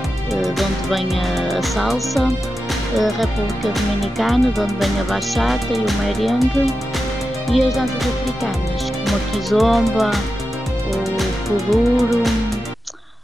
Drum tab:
HH |xxxxxxxxxxxxxxxx|xxxxxxxxxxxxx-xx|xxxxxxxxxxxxxxxx|xxxxxxxxxxxxx-xx|
SD |----oo---o--o---|----oo------o---|----oo---o--o---|----oo------o---|
BD |o---o---o---o---|o---o---o---o---|o---o---o---o---|o---o---o---o---|

HH |xxxxxxxxxxxxxxxx|xxxxxxxxxxxxx-xx|
SD |----oo---o--o---|----oo------o---|
BD |o---o---o---o---|o---o---o---o---|